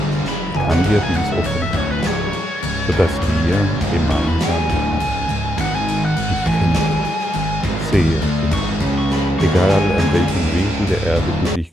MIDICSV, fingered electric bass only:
0, 0, Header, 1, 3, 480
1, 0, Start_track
1, 0, Tempo, 590551
1, 687, Time_signature, 4, 2, 24, 8
1, 9394, End_track
2, 0, Start_track
2, 0, Title_t, "Fingered electric bass"
2, 0, Program_c, 0, 33
2, 0, Note_on_c, 0, 31, 89
2, 188, Note_off_c, 0, 31, 0
2, 195, Note_on_c, 0, 30, 77
2, 423, Note_off_c, 0, 30, 0
2, 432, Note_on_c, 0, 30, 75
2, 663, Note_off_c, 0, 30, 0
2, 685, Note_on_c, 0, 25, 96
2, 1136, Note_off_c, 0, 25, 0
2, 1167, Note_on_c, 0, 25, 84
2, 1392, Note_off_c, 0, 25, 0
2, 1409, Note_on_c, 0, 26, 92
2, 1633, Note_off_c, 0, 26, 0
2, 1654, Note_on_c, 0, 25, 76
2, 1877, Note_off_c, 0, 25, 0
2, 2137, Note_on_c, 0, 25, 73
2, 2359, Note_off_c, 0, 25, 0
2, 2375, Note_on_c, 0, 25, 92
2, 2598, Note_off_c, 0, 25, 0
2, 2616, Note_on_c, 0, 25, 84
2, 2839, Note_off_c, 0, 25, 0
2, 2858, Note_on_c, 0, 31, 99
2, 3080, Note_off_c, 0, 31, 0
2, 3101, Note_on_c, 0, 25, 97
2, 3321, Note_off_c, 0, 25, 0
2, 3341, Note_on_c, 0, 28, 92
2, 3562, Note_off_c, 0, 28, 0
2, 3816, Note_on_c, 0, 26, 86
2, 4038, Note_off_c, 0, 26, 0
2, 4057, Note_on_c, 0, 25, 76
2, 4279, Note_off_c, 0, 25, 0
2, 4300, Note_on_c, 0, 25, 77
2, 4521, Note_off_c, 0, 25, 0
2, 4534, Note_on_c, 0, 32, 93
2, 4981, Note_off_c, 0, 32, 0
2, 5023, Note_on_c, 0, 32, 90
2, 5241, Note_off_c, 0, 32, 0
2, 5253, Note_on_c, 0, 33, 93
2, 5475, Note_off_c, 0, 33, 0
2, 5503, Note_on_c, 0, 32, 79
2, 5721, Note_off_c, 0, 32, 0
2, 5980, Note_on_c, 0, 32, 84
2, 6198, Note_off_c, 0, 32, 0
2, 6206, Note_on_c, 0, 32, 94
2, 6430, Note_off_c, 0, 32, 0
2, 6447, Note_on_c, 0, 32, 78
2, 6670, Note_off_c, 0, 32, 0
2, 6687, Note_on_c, 0, 38, 101
2, 6910, Note_off_c, 0, 38, 0
2, 6923, Note_on_c, 0, 32, 101
2, 7147, Note_off_c, 0, 32, 0
2, 7159, Note_on_c, 0, 37, 99
2, 7608, Note_off_c, 0, 37, 0
2, 7640, Note_on_c, 0, 39, 97
2, 7865, Note_off_c, 0, 39, 0
2, 7876, Note_on_c, 0, 32, 95
2, 8102, Note_off_c, 0, 32, 0
2, 8109, Note_on_c, 0, 38, 102
2, 8338, Note_off_c, 0, 38, 0
2, 8358, Note_on_c, 0, 25, 88
2, 8806, Note_off_c, 0, 25, 0
2, 8827, Note_on_c, 0, 25, 84
2, 9056, Note_off_c, 0, 25, 0
2, 9070, Note_on_c, 0, 26, 90
2, 9297, Note_off_c, 0, 26, 0
2, 9310, Note_on_c, 0, 25, 73
2, 9394, Note_off_c, 0, 25, 0
2, 9394, End_track
3, 0, Start_track
3, 0, Title_t, "Muted fingered electric bass strokes"
3, 3585, Note_on_c, 9, 29, 41
3, 3666, Note_off_c, 9, 29, 0
3, 9394, End_track
0, 0, End_of_file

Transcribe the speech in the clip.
Ich kann dir dies offenbaren, sodass wir gemeinsam heilen. Ich kenne dich sehr genau, egal an welchem Winkel der Erde du dich